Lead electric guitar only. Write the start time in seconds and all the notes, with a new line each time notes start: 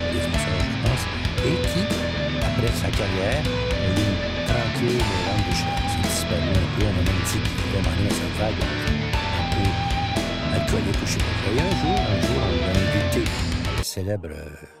Already playing: D5
0.34 E5
1.38 B4
1.65 D5
2.43 E5
3.46 B4
3.73 D5
4.50 E5
5.02 A5
5.27 G5
6.04 E5
9.14 A5
9.39 G5
10.16 E5
11.58 A5
11.71 G5
11.85 F#5
11.98 E5
12.11 D5
12.23 E5
12.38 G4
12.49 B4
12.62 E5
12.74 D5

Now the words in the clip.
défenseur, je pense, et qui, après sa carrière, a eu une tranquille mais lente déchéance. Il est disparu un peu. On m'a même dit qu'il vivait mané dans un wagon train, un peu alcoolique ou je sais pas quoi. Et un jour, un jour, on l'a invité à la célèbre euh,